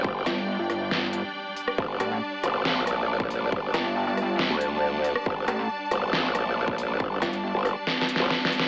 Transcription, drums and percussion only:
0.04 kick
0.26 cross-stick, snare, closed hi-hat
0.70 cross-stick, open hi-hat
0.91 snare
1.13 closed hi-hat
1.57 open hi-hat
1.68 cross-stick
1.78 kick
2.00 cross-stick, closed hi-hat
2.44 cross-stick, closed hi-hat
2.65 snare
2.87 cross-stick, closed hi-hat
3.20 kick
3.30 open hi-hat
3.52 kick
3.74 cross-stick, snare, closed hi-hat
4.17 cross-stick, open hi-hat
4.39 snare
4.61 closed hi-hat
5.04 open hi-hat
5.16 cross-stick
5.26 kick
5.48 cross-stick, closed hi-hat
5.91 cross-stick, closed hi-hat
6.13 snare
6.35 cross-stick, closed hi-hat
6.68 kick
6.78 open hi-hat
7.00 kick
7.22 kick, cross-stick, snare, closed hi-hat
7.33 closed hi-hat
7.65 cross-stick, open hi-hat
7.87 snare
8.01 snare
8.09 closed hi-hat
8.16 snare
8.31 snare
8.45 snare
8.52 open hi-hat
8.60 snare

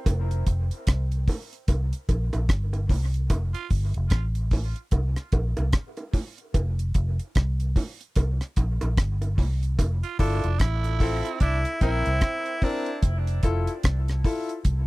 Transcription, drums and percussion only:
0.06 kick, closed hi-hat, high bongo
0.31 closed hi-hat
0.47 kick, closed hi-hat
0.71 closed hi-hat
0.87 kick, cross-stick, closed hi-hat
1.12 closed hi-hat
1.28 kick, open hi-hat, high bongo, low bongo
1.53 closed hi-hat
1.68 kick, closed hi-hat, high bongo
1.93 closed hi-hat
2.09 kick, closed hi-hat, high bongo
2.33 closed hi-hat, high bongo
2.49 kick, cross-stick, closed hi-hat
2.73 closed hi-hat, high bongo
2.89 kick, open hi-hat, low bongo
3.14 closed hi-hat
3.30 kick, closed hi-hat, high bongo
3.54 closed hi-hat
3.70 kick, open hi-hat
3.94 closed hi-hat
4.10 kick, cross-stick, closed hi-hat
4.35 closed hi-hat
4.51 kick, open hi-hat, high bongo, low bongo
4.76 closed hi-hat
4.91 kick, closed hi-hat, high bongo
5.16 cross-stick, closed hi-hat
5.32 kick, closed hi-hat, high bongo
5.57 closed hi-hat, high bongo
5.73 kick, cross-stick, closed hi-hat
5.97 closed hi-hat, high bongo
6.13 kick, open hi-hat, low bongo
6.38 closed hi-hat
6.54 kick, closed hi-hat, high bongo
6.79 closed hi-hat
6.94 kick, closed hi-hat
7.19 closed hi-hat
7.35 kick, cross-stick, closed hi-hat
7.60 closed hi-hat
7.76 kick, open hi-hat, high bongo, low bongo
8.01 closed hi-hat
8.16 kick, closed hi-hat, high bongo
8.41 cross-stick, closed hi-hat
8.56 kick, closed hi-hat, high bongo
8.81 closed hi-hat, high bongo
8.97 kick, cross-stick, closed hi-hat
9.21 closed hi-hat, high bongo
9.38 kick, open hi-hat, low bongo
9.63 closed hi-hat
9.79 kick, closed hi-hat, high bongo
10.03 closed hi-hat
10.19 kick, open hi-hat
10.44 closed hi-hat
10.59 kick, cross-stick, closed hi-hat
10.84 closed hi-hat
11.00 kick, open hi-hat
11.25 closed hi-hat
11.40 kick, closed hi-hat
11.65 closed hi-hat
11.81 kick, closed hi-hat
12.06 closed hi-hat
12.21 kick, cross-stick, closed hi-hat
12.46 closed hi-hat
12.62 kick, open hi-hat
12.86 closed hi-hat
13.02 kick, closed hi-hat
13.27 closed hi-hat
13.43 kick, closed hi-hat
13.67 closed hi-hat
13.83 kick, cross-stick, closed hi-hat
14.08 cross-stick, closed hi-hat
14.24 kick, open hi-hat
14.49 closed hi-hat
14.65 kick, closed hi-hat

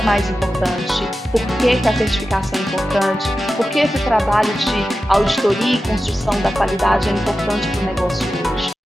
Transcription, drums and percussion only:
0.06 snare, high conga
0.18 kick, closed hi-hat, muted conga
0.42 kick, closed hi-hat
0.54 closed hi-hat, low conga
0.65 snare, closed hi-hat, muted conga
0.78 snare, high conga
0.89 closed hi-hat
1.01 muted conga
1.13 open hi-hat
1.25 kick
1.36 closed hi-hat, high conga
1.49 snare, muted conga
1.60 snare, closed hi-hat
1.72 snare, low conga
1.84 snare, closed hi-hat, muted conga
1.96 snare, high conga
2.07 kick, closed hi-hat
2.20 closed hi-hat
2.31 kick, closed hi-hat, muted conga
2.43 closed hi-hat, low conga
2.54 snare, closed hi-hat
2.66 snare, muted conga, high conga
2.78 closed hi-hat
2.90 closed hi-hat
3.02 closed hi-hat
3.14 muted conga
3.25 kick, closed hi-hat, high conga
3.38 snare
3.48 snare, closed hi-hat, muted conga
3.61 closed hi-hat
3.72 closed hi-hat
3.84 snare, high conga
3.95 kick, closed hi-hat, muted conga
4.20 kick, closed hi-hat
4.32 closed hi-hat, muted conga, low conga
4.43 snare, closed hi-hat
4.55 snare, high conga
4.67 snare, closed hi-hat
4.79 muted conga
4.90 snare, closed hi-hat
5.03 kick
5.14 closed hi-hat, muted conga, high conga
5.26 snare, low conga
5.38 snare, closed hi-hat
5.49 snare, low conga
5.61 snare, closed hi-hat, muted conga
5.73 snare, high conga
5.85 kick, closed hi-hat
5.97 closed hi-hat
6.08 kick, closed hi-hat, muted conga
6.21 closed hi-hat, low conga
6.32 snare, closed hi-hat
6.44 snare, high conga
6.55 closed hi-hat, muted conga
6.68 closed hi-hat
6.79 closed hi-hat
6.92 muted conga
7.03 kick, closed hi-hat, high conga
7.15 snare
7.26 snare, closed hi-hat
7.39 closed hi-hat, muted conga
7.50 closed hi-hat
7.63 snare, high conga
7.74 kick, closed hi-hat, muted conga
7.97 kick, closed hi-hat
8.09 closed hi-hat, low conga
8.21 snare, closed hi-hat, muted conga
8.33 snare, high conga
8.45 closed hi-hat
8.57 muted conga
8.68 open hi-hat

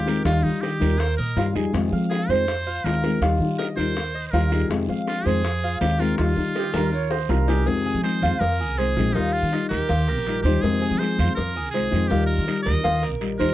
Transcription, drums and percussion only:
0.07 high bongo, short guiro, maracas
0.25 high bongo, long guiro, maracas
0.45 high bongo, maracas
0.63 high bongo, short guiro, maracas
0.81 high bongo, short guiro, maracas
0.99 high bongo, long guiro, maracas
1.18 maracas
1.37 high bongo, low bongo, short guiro, maracas
1.56 high bongo, short guiro, maracas
1.74 high bongo, long guiro, maracas
1.92 high bongo, maracas
2.10 high bongo, short guiro, maracas
2.29 high bongo, short guiro, maracas
2.47 high bongo, long guiro, maracas
2.66 maracas
2.85 high bongo, low bongo, short guiro, maracas
3.03 high bongo, short guiro, maracas
3.22 high bongo, long guiro, maracas
3.40 high bongo, maracas
3.59 high bongo, short guiro, maracas
3.78 high bongo, short guiro, maracas
3.96 high bongo, long guiro, maracas
4.14 maracas
4.32 high bongo, low bongo, short guiro, maracas
4.51 high bongo, short guiro, maracas
4.70 high bongo, long guiro, maracas
4.89 high bongo, maracas
5.07 high bongo, short guiro, maracas
5.25 high bongo, short guiro, maracas
5.44 high bongo, long guiro, maracas
5.63 maracas
5.81 high bongo, low bongo, short guiro, maracas
5.99 high bongo, short guiro, maracas
6.18 high bongo, long guiro, maracas
6.36 high bongo, maracas
6.55 high bongo, short guiro, maracas
6.74 high bongo, short guiro, maracas
6.93 long guiro, maracas
7.11 high bongo, maracas
7.29 low bongo, short guiro, maracas
7.48 low bongo, short guiro, maracas
7.66 cowbell, long guiro, maracas
7.85 maracas
8.03 cowbell, short guiro, maracas
8.21 short guiro, maracas
8.40 cowbell, long guiro, maracas
8.60 maracas
8.78 cowbell, short guiro, maracas
8.97 short guiro, maracas
9.15 cowbell, long guiro, maracas
9.33 maracas
9.52 cowbell, short guiro, maracas
9.71 cowbell, short guiro, maracas
9.89 cowbell, long guiro, maracas
10.07 cowbell, maracas
10.26 cowbell, short guiro, maracas
10.45 short guiro, maracas
10.64 cowbell, long guiro, maracas
10.83 maracas
11.00 cowbell, short guiro, maracas
11.19 short guiro, maracas
11.37 cowbell, long guiro, maracas
11.56 maracas
11.73 cowbell, short guiro, maracas
11.91 short guiro, maracas
12.09 cowbell, long guiro, maracas
12.28 maracas
12.47 cowbell, short guiro, maracas
12.65 cowbell, short guiro, maracas
12.84 cowbell, long guiro, maracas
13.03 cowbell, maracas
13.21 cowbell, short guiro, maracas
13.39 short guiro, maracas

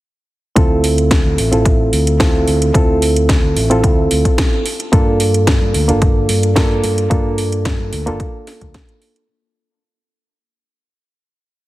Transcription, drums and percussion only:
0.56 kick, closed hi-hat
0.84 open hi-hat
0.98 closed hi-hat
1.11 kick, snare, closed hi-hat
1.38 open hi-hat
1.53 closed hi-hat
1.65 kick, closed hi-hat
1.93 open hi-hat
2.07 closed hi-hat
2.20 kick, snare, closed hi-hat
2.48 open hi-hat
2.62 closed hi-hat
2.74 kick, closed hi-hat
3.02 open hi-hat
3.16 closed hi-hat
3.29 kick, snare, closed hi-hat
3.57 open hi-hat
3.71 closed hi-hat
3.84 kick, closed hi-hat
4.11 open hi-hat
4.25 kick, closed hi-hat
4.38 kick, snare, closed hi-hat
4.66 open hi-hat
4.80 closed hi-hat
4.93 kick, closed hi-hat
5.20 open hi-hat
5.34 closed hi-hat
5.47 kick, snare, closed hi-hat
5.74 open hi-hat
5.89 closed hi-hat
6.02 kick, closed hi-hat
6.29 open hi-hat
6.43 closed hi-hat
6.56 kick, snare, closed hi-hat
6.84 open hi-hat
6.98 closed hi-hat
7.11 kick, closed hi-hat
7.38 open hi-hat
7.52 closed hi-hat
7.65 kick, snare, closed hi-hat
7.93 open hi-hat
8.07 closed hi-hat
8.20 kick, closed hi-hat
8.47 snare, open hi-hat
8.61 kick, closed hi-hat
8.74 kick, snare, closed hi-hat
8.89 closed hi-hat
9.02 open hi-hat
9.16 closed hi-hat

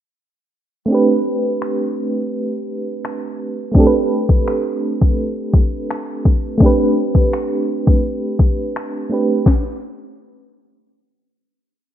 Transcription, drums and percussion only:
1.62 finger snap
3.05 finger snap
3.75 kick
4.29 kick
4.48 finger snap
5.01 kick
5.54 kick
5.91 finger snap
6.25 kick
6.60 kick
7.15 kick
7.33 finger snap
7.87 kick
8.39 kick
8.76 finger snap
9.46 kick, snare

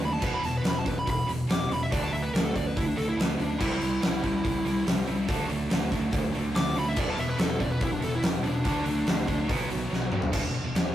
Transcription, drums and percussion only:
0.00 open hi-hat
0.22 kick, crash
0.44 open hi-hat
0.64 snare, open hi-hat
0.86 kick, open hi-hat
1.07 kick, open hi-hat
1.29 open hi-hat
1.50 snare, open hi-hat
1.72 open hi-hat
1.92 kick, open hi-hat
2.14 open hi-hat
2.35 snare, open hi-hat
2.56 kick, open hi-hat
2.77 kick, open hi-hat
2.98 snare, open hi-hat
3.20 snare, open hi-hat
3.40 open hi-hat
3.61 kick, crash
3.82 open hi-hat
4.02 snare, open hi-hat
4.24 kick, open hi-hat
4.45 kick, open hi-hat
4.66 snare, open hi-hat
4.87 snare, open hi-hat
5.07 open hi-hat
5.28 kick, open hi-hat
5.50 open hi-hat
5.70 snare, open hi-hat
5.92 kick, open hi-hat
6.13 kick, open hi-hat
6.35 open hi-hat
6.55 snare, open hi-hat
6.76 open hi-hat
6.96 kick, crash
7.18 open hi-hat
7.39 snare, open hi-hat
7.60 kick, open hi-hat
7.81 kick, open hi-hat
8.02 snare, open hi-hat
8.23 snare, open hi-hat
8.44 open hi-hat
8.64 kick, open hi-hat
8.86 open hi-hat
9.07 snare, open hi-hat
9.27 kick, open hi-hat
9.49 kick, open hi-hat
9.70 snare, open hi-hat
9.93 snare
10.12 mid tom
10.22 floor tom
10.33 kick, crash
10.75 snare, crash
10.86 snare

